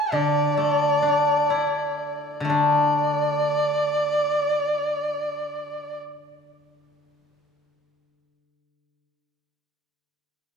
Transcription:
Already playing: erhu A5
0.12 guzheng D3, erhu D5
0.57 guzheng A3
1.02 guzheng D4
1.50 guzheng E4
2.40 guzheng D3
2.45 guzheng A3
2.50 guzheng D4, erhu D5

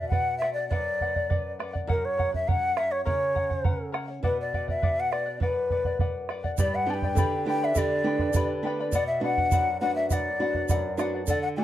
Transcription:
Already playing: nylon-string guitar B2, charango F#5
0.00 charango D5
0.08 charango B4 D5, quena F#5, bombo low
0.13 charango F#5
0.38 charango B4, quena E5, bombo rim
0.43 charango D5 F#5
0.53 quena D5, charango F#5
0.58 charango D5
0.69 nylon-string guitar F#2, charango B4 D5 F#5, quena D5, bombo low
1.01 charango B4 D5 F#5, bombo low
1.16 charango D5 F#5, bombo low
1.29 charango B4 D5 F#5, bombo low
1.59 charango B4 D5 F#5, bombo rim
1.73 charango D5 F#5, bombo low
1.87 nylon-string guitar F#2, charango A#4 C#5 F#5, quena A#4, bombo low
2.05 quena C#5
2.18 charango A#4 C#5 F#5, bombo low
2.32 charango C#5 F#5, quena E5, bombo low
2.48 charango A#4 C#5 F#5, quena F#5, bombo low
2.77 charango A#4 C#5 F#5, quena E5, bombo rim
2.91 quena C#5, charango C#5 F#5
3.05 nylon-string guitar C#3, charango A#4 C#5 F#5, quena C#5, bombo low
3.35 charango A#4 C#5 F#5, bombo low
3.50 charango C#5 F#5, bombo low
3.64 charango A#4 C#5 F#5, bombo low
3.92 charango A#4 C#5 F#5, bombo rim
4.08 charango C#5 F#5
4.23 nylon-string guitar B2, charango B4 D5 F#5, quena B4, bombo low
4.41 quena D5
4.54 charango B4 D5 F#5, bombo low
4.68 charango D5 F#5, quena E5, bombo low
4.82 charango B4 D5 F#5, bombo low
5.00 quena F#5
5.12 charango B4 D5 F#5, quena D5, bombo rim
5.26 charango D5 F#5
5.40 nylon-string guitar F#2, charango B4 D5 F#5, quena B4, bombo low
5.70 charango B4 D5 F#5, bombo low
5.85 charango D5 F#5, bombo low
5.99 charango B4 D5 F#5, bombo low
6.29 charango B4 D5 F#5, bombo rim
6.44 charango D5 F#5, bombo low
6.58 nylon-string guitar G2, charango G4 B4 D5 G5 B5, quena D5, bombo low, shaker
6.75 quena F#5
6.86 nylon-string guitar B3 D4 G4, charango B4 D5 G5 B5, quena A5
6.94 quena G5
7.02 charango B4 D5 B5, bombo low
7.15 nylon-string guitar D3, charango G4 B4 D5 G5, bombo low, shaker
7.19 charango B5
7.45 nylon-string guitar B3 D4 G4, charango B4 D5 G5, quena G5
7.49 charango B5
7.63 charango B4 D5 B5, quena E5
7.75 nylon-string guitar D3, charango G4 B4 D5 G5 B5, quena D5, bombo low, shaker
8.04 nylon-string guitar B3 D4 G4, charango B4 D5 G5
8.08 charango B5
8.19 charango B4 D5 B5, bombo low
8.33 nylon-string guitar D3, charango G4 B4 D5 G5 B5, bombo low, shaker
8.63 nylon-string guitar B3 D4 G4, charango B4 D5 G5
8.67 charango B5
8.80 charango B4 D5 B5
8.92 nylon-string guitar B2, charango B4 D5 F#5, quena D5, bombo low, shaker
9.07 quena E5
9.20 nylon-string guitar B3 D4 F#4, charango B4, quena F#5
9.25 charango D5 F#5
9.38 charango D5 F#5, bombo low
9.51 nylon-string guitar F#2, charango B4 D5 F#5, bombo low, shaker
9.81 nylon-string guitar B3 D4 F#4, charango B4 D5 F#5, quena F#5
9.95 charango D5 F#5, quena E5
10.09 nylon-string guitar F#2, charango B4 D5 F#5, quena D5 E5, bombo low, shaker
10.39 nylon-string guitar B3 D4 F#4, charango B4 D5 F#5
10.54 charango D5 F#5, bombo low
10.69 nylon-string guitar F#2, charango B4 D5 F#5, bombo low, shaker
10.97 nylon-string guitar B3 D4 F#4, charango B4 D5 F#5, bombo rim, shaker
11.14 charango D5 F#5
11.27 nylon-string guitar D3, charango A4 D5 F#5, quena D5, bombo low, shaker
11.42 quena F#5
11.57 nylon-string guitar A3 D4 F#4, charango A4 D5 F#5, quena A5

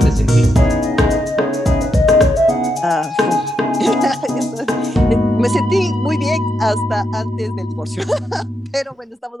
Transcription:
0.01 kick, high tom, shaker
0.16 analog synth bass G#1, shaker
0.28 tine electric piano B3 D#4 F#4 A#4, mid tom, open hi-hat, shaker
0.43 analog synth bass B1, floor tom, shaker
0.55 tine electric piano C#3 B3 D#4 E4 G#4, soft synth lead C#5, kick, shaker
0.70 shaker
0.83 soft synth lead D#5, shaker
0.98 tine electric piano C#3 B3 D#4 E4 G#4, kick, cross-stick, shaker
1.11 shaker
1.26 shaker
1.38 tine electric piano C#3 B3 D#4 E4 G#4, soft synth lead C#5, cross-stick
1.53 shaker
1.65 tine electric piano C#3 B3 D#4 E4 G#4, kick, shaker
1.81 soft synth lead B4, shaker
1.94 soft synth lead D#5, kick, shaker
2.08 tine electric piano C#3 B3 D#4 E4 G#4, cross-stick, shaker
2.21 soft synth lead C#5, kick, cross-stick, shaker
2.36 soft synth lead E5, shaker
2.48 tine electric piano C#3 B3 D#4 E4 G#4, soft synth lead F#5, shaker
2.64 shaker
2.76 soft synth lead G#5, shaker
2.90 shaker
3.03 shaker
3.18 tine electric piano C#3 B3 D#4 E4 G#4, cross-stick, shaker
3.31 shaker
3.47 shaker
3.58 tine electric piano C#3 B3 D#4 E4 G#4, cross-stick
3.74 shaker
3.86 tine electric piano C#3 B3 D#4 E4 G#4, shaker
4.01 shaker
4.14 shaker
4.28 tine electric piano C#3 B3 D#4 E4 G#4, shaker
4.41 shaker
4.56 shaker
4.68 tine electric piano C#3 B3 D#4 E4 G#4, cross-stick, shaker
4.84 shaker
4.95 tine electric piano G#2 A#3 B3 D#4 F#4, soft synth lead B5, kick, floor tom

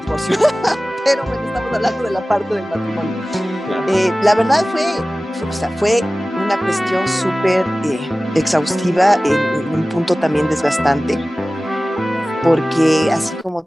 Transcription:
Already playing: analog synth pad G3 C4 E4 G4
0.07 picked electric bass A1, trumpet G4, kick, closed hi-hat
0.36 trumpet A4, closed hi-hat
0.66 picked electric bass E2, trumpet B4, snare, closed hi-hat
0.96 closed hi-hat
1.26 picked electric bass A1, trumpet C5, kick, closed hi-hat
1.56 kick, closed hi-hat
1.71 picked electric bass E2
1.85 snare, closed hi-hat
2.15 closed hi-hat
2.30 picked electric bass G2
2.45 closed hi-hat
2.73 picked electric bass A2, analog synth pad G3 B3 C4 E4
3.34 picked electric bass F#3
3.64 trumpet G4
3.93 picked electric bass A2, trumpet B4
4.07 trumpet A4
4.38 picked electric bass A2
4.52 trumpet G4
4.98 picked electric bass E2
5.43 picked electric bass E2
6.02 picked electric bass G2
6.33 trumpet E4
6.61 picked electric bass A2, trumpet G4
6.76 trumpet F#4
7.06 picked electric bass C3
7.21 trumpet E4
7.66 picked electric bass A2
8.09 picked electric bass A2, analog synth pad G3 B3 C4 E4
8.70 picked electric bass F#3
9.00 trumpet A4
9.29 picked electric bass A2, trumpet C5
9.74 picked electric bass A2
10.34 picked electric bass E2, trumpet C5
10.63 trumpet E5
10.79 picked electric bass E2
11.38 picked electric bass G2
11.67 trumpet G4
11.97 picked electric bass A2, trumpet B4
12.27 trumpet A4
12.43 picked electric bass C3
12.57 trumpet G4
13.02 picked electric bass A2

